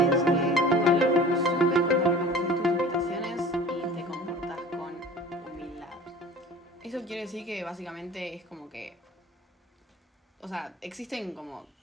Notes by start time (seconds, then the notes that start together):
0.12 C5
0.27 F4
0.57 C6
0.72 F4
0.86 F4
1.01 C5
1.16 F4
1.46 C6
1.61 F4
1.76 F4
1.90 C5
2.05 F4
2.35 C6
2.50 F4
2.65 F4
2.79 C5
2.94 F4
3.24 C6
3.39 F4
3.54 F4
3.69 C5
3.83 F4
4.13 C6
4.28 F4
4.43 F4
4.58 C5
4.72 F4
5.02 C6
5.17 F4
5.32 F4
5.47 C5
5.62 F4
5.91 C6
6.06 F4
6.21 F4
6.36 C5
6.51 F4
6.81 C6
6.95 F4
7.10 F4
7.25 C5
7.40 F4
7.70 C6
7.85 F4
7.99 F4
8.14 C5
8.29 F4
8.59 C6
8.73 F4
8.89 F4
9.03 C5
9.18 F4